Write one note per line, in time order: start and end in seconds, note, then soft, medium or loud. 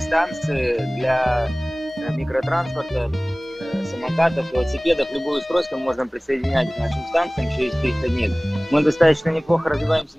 0.00 0.22 D#4 medium
0.00 0.51 D#5 medium
0.32 0.51 D4 medium
0.43 0.56 D#3 medium
0.55 0.64 D#2 medium
0.55 0.93 D#4 medium
0.78 1.15 C3 medium
0.78 1.03 F5 medium
1.01 1.21 D#4 medium
1.01 1.23 D#5 medium
1.23 1.49 C2 medium
1.23 1.45 G4 medium
1.23 1.46 D5 medium
1.47 1.67 D#2 medium
1.47 1.87 D#4 medium
1.47 2.15 D#5 medium
1.97 2.16 D4 medium
2.08 2.21 D#3 medium
2.20 2.29 D#2 medium
2.20 2.58 D#4 medium
2.43 2.79 C3 medium
2.43 2.65 F5 medium
2.66 2.86 D#4 medium
2.66 2.89 D#5 medium
2.89 3.14 C2 medium
2.89 3.10 G4 medium
2.89 2.96 D5 medium
3.14 3.32 G2 medium
3.14 3.52 E4 medium
3.14 4.07 A#4 medium
3.61 3.80 D4 medium
3.73 3.85 G3 medium
3.85 3.94 G2 medium
3.85 4.22 E4 medium
4.08 4.44 E3 medium
4.08 4.42 C5 medium
4.32 4.51 E4 medium
4.43 4.48 C5 medium
4.55 4.73 C2 medium
4.55 4.74 F#4 medium
4.55 4.78 D5 medium
4.78 5.92 D#5 medium
6.43 6.52 E2 medium
6.43 6.50 E5 medium
6.50 6.57 F5 medium
6.54 6.64 E3 medium
6.54 6.92 E5 medium
6.67 6.86 F4 medium
6.78 6.96 D2 medium
6.90 7.28 E4 medium
6.90 7.39 G5 medium
7.37 7.55 D2 medium
7.37 7.56 A4 medium
7.37 7.61 E5 medium
7.61 7.80 G4 medium
7.61 7.86 D5 medium
7.73 8.00 D2 medium
7.85 8.03 E4 medium
7.85 8.08 C5 medium
8.08 8.17 E2 medium
8.08 8.55 B4 medium
8.20 8.38 E2 medium
8.32 8.50 F4 medium
8.44 8.61 G2 medium
8.55 8.93 E4 medium
8.55 9.05 B4 medium
9.02 9.11 D3 medium
9.02 9.21 A4 medium
9.26 9.35 E3 medium
9.26 9.44 G4 medium
9.49 9.58 E3 medium
9.49 9.68 E4 medium
9.73 9.81 A1 medium
9.73 10.02 E5 medium
9.84 9.93 A2 medium
9.96 10.02 F4 medium